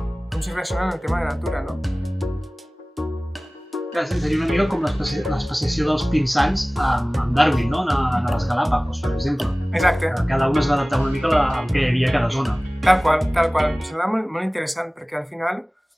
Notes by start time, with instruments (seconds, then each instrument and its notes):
Already playing: tine electric piano A#1, synth stab F4 G#4 A#4 C#5
0.32 kick, cross-stick, closed hi-hat
0.69 synth stab F4 G#4 A#4 C#5, kick, closed hi-hat
0.91 closed hi-hat
1.08 tine electric piano D#2, kick, closed hi-hat
1.30 closed hi-hat
1.46 synth stab D#4 F#4 A#4 C#5, kick, closed hi-hat
1.68 tine electric piano D#2, closed hi-hat
1.84 tine electric piano F#2, kick, cross-stick, closed hi-hat
2.05 closed hi-hat
2.21 synth stab D#4 F#4 A#4 C#5, kick, closed hi-hat
2.44 closed hi-hat
2.59 closed hi-hat
2.97 tine electric piano D#2, synth stab D#4 F#4 A#4 C#5, closed hi-hat
3.35 cross-stick, closed hi-hat
3.73 synth stab D#4 F#4 A#4 C#5, closed hi-hat
3.95 closed hi-hat
4.11 tine electric piano A#1, kick, closed hi-hat, crash, cowbell, vibraslap
4.33 closed hi-hat
4.48 tine electric piano A#1, clean electric guitar C#4 G#4 A#4, synth stab F4 G#4 A#4 C#5, kick, closed hi-hat
4.71 closed hi-hat, cowbell
4.87 tine electric piano C2, kick, cross-stick, closed hi-hat
5.09 closed hi-hat
5.24 tine electric piano C#2, synth stab F4 G#4 A#4 C#5, kick, closed hi-hat, cowbell
5.47 closed hi-hat
5.62 tine electric piano A#1, kick, closed hi-hat
6.00 tine electric piano A#1, synth stab F4 G#4 A#4 C#5, kick, closed hi-hat
6.39 tine electric piano C#2, kick, cross-stick, closed hi-hat
6.76 synth stab F4 G#4 A#4 C#5, kick, open hi-hat
6.98 closed hi-hat
7.14 tine electric piano D#2, kick, closed hi-hat, cowbell
7.37 closed hi-hat
7.52 tine electric piano D#2, synth stab D#4 F#4 A#4 C#5, kick, closed hi-hat
7.74 closed hi-hat
7.90 tine electric piano F2, kick, cross-stick, closed hi-hat
8.12 closed hi-hat
8.27 tine electric piano F#2, synth stab D#4 F#4 A#4 C#5, kick, closed hi-hat
8.50 closed hi-hat
8.65 tine electric piano D#2, kick, closed hi-hat
9.03 tine electric piano D#2, synth stab D#4 F#4 A#4 C#5, kick, closed hi-hat
9.42 tine electric piano F#2, kick, cross-stick, closed hi-hat
9.79 synth stab D#4 F#4 A#4 C#5, kick, open hi-hat
10.01 closed hi-hat
10.17 tine electric piano A#1, kick, closed hi-hat
10.39 closed hi-hat
10.54 tine electric piano A#1, clean electric guitar C#4 G#4 A#4, synth stab F4 G#4 A#4 C#5, kick, closed hi-hat
10.77 clean electric guitar C#4 G#4 A#4, closed hi-hat
10.93 tine electric piano C2, kick, cross-stick, closed hi-hat
11.15 closed hi-hat
11.30 tine electric piano C#2, clean electric guitar C#4 G#4 A#4, kick, closed hi-hat
11.53 clean electric guitar C#4 G#4 A#4, closed hi-hat
11.69 tine electric piano A#1, kick, closed hi-hat
12.07 tine electric piano A#1, clean electric guitar C#4 G#4 A#4, kick, closed hi-hat
12.30 clean electric guitar C#4 G#4 A#4
12.45 tine electric piano C#2, kick, cross-stick, closed hi-hat
12.83 clean electric guitar C#4 G#4 A#4, kick, open hi-hat
13.05 clean electric guitar C#4 G#4 A#4, closed hi-hat
13.21 tine electric piano D#2, kick, closed hi-hat
13.43 closed hi-hat
13.59 tine electric piano D#2, clean electric guitar C#4 F#4 A#4, kick, closed hi-hat
13.80 clean electric guitar C#4 F#4 A#4, closed hi-hat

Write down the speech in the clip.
com se relaciona el tema de la natura, no? Seria una mica com l'especiació dels pinsans amb, amb Darwin, no? A, a les Galàpagos, per exemple. Exacte. Cada un es va adaptar una mica al que hi havia a cada zona. Tal qual, tal qual. Em sembla molt, molt interessant, perquè al final,